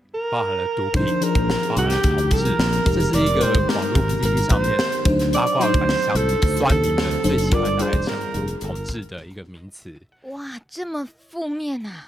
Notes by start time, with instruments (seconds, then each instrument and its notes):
0.14 alto saxophone A#4
0.93 fretless electric bass C2, fm electric piano F3 D4 D#4 A#4, alto saxophone C5, kick, closed hi-hat
1.07 closed hi-hat
1.21 fm electric piano F3 D4 D#4 G#4, alto saxophone A#4, closed hi-hat
1.29 fm electric piano A#4
1.35 fretless electric bass A#1, kick, closed hi-hat
1.50 snare
1.63 closed hi-hat
1.76 fretless electric bass C2, alto saxophone G4, closed hi-hat
1.90 snare, closed hi-hat
2.03 fretless electric bass D2, kick, closed hi-hat
2.18 closed hi-hat
2.31 fretless electric bass C2, alto saxophone A#4, kick, closed hi-hat
2.45 closed hi-hat
2.59 fretless electric bass A#1, snare
2.73 closed hi-hat
2.85 fretless electric bass F1, fm electric piano G#3 D#4 G4 A#4, kick, closed hi-hat
3.00 closed hi-hat
3.13 fretless electric bass F1, alto saxophone D5, closed hi-hat
3.26 closed hi-hat
3.40 fm electric piano G#3 D#4 G4 A#4, alto saxophone C5, closed hi-hat
3.54 fretless electric bass G1, kick, closed hi-hat
3.69 alto saxophone A#4, snare
3.82 closed hi-hat
3.95 fretless electric bass G#1, kick, closed hi-hat
4.09 closed hi-hat
4.23 fretless electric bass G#1, alto saxophone A#4, closed hi-hat
4.37 closed hi-hat
4.49 fretless electric bass A#1, alto saxophone C5, kick, closed hi-hat
4.64 closed hi-hat
4.79 snare
4.92 closed hi-hat
5.05 fretless electric bass D2, fm electric piano F#3 D4 D#4 C5, kick, closed hi-hat
5.19 snare, closed hi-hat
5.33 alto saxophone D5, closed hi-hat
5.47 closed hi-hat
5.59 fm electric piano F#3 D4 D#4 C5, alto saxophone C5, closed hi-hat
5.74 fretless electric bass D2, kick, closed hi-hat
5.89 snare
6.02 closed hi-hat
6.15 fretless electric bass C2, alto saxophone A4, closed hi-hat
6.29 closed hi-hat
6.42 fretless electric bass D2, kick, closed hi-hat
6.57 closed hi-hat
6.69 fretless electric bass D#2, alto saxophone A4, kick, closed hi-hat
6.84 closed hi-hat
6.97 fretless electric bass D2, snare
7.11 closed hi-hat
7.23 fretless electric bass F#1, fm electric piano F#3 D4 D#4 C5, closed hi-hat
7.38 closed hi-hat
7.51 fretless electric bass G1, fm electric piano G3 D4 F4 A#4, alto saxophone D5, kick, closed hi-hat
7.65 closed hi-hat
7.78 fm electric piano G3 D4 F4 G#4, alto saxophone C5, closed hi-hat
7.86 fm electric piano A#4
7.93 fretless electric bass F1, kick, closed hi-hat
8.07 alto saxophone A#4, snare
8.21 closed hi-hat
8.34 fretless electric bass F1, closed hi-hat
8.48 closed hi-hat
8.61 fretless electric bass G1, alto saxophone A#4, closed hi-hat
8.75 closed hi-hat
8.88 fretless electric bass G#1, kick, closed hi-hat
9.02 closed hi-hat
9.16 fretless electric bass G#1, snare
9.31 fretless electric bass A#1
9.43 fm electric piano G3 D4 F4 G4, snare
9.58 fretless electric bass D2, snare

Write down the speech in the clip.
包含了毒品。包含了同志，这是一个网络 PTT 上面 八卦版乡民酸民们最喜欢拿来称呼统治的一个名词。哇，这么负面啊！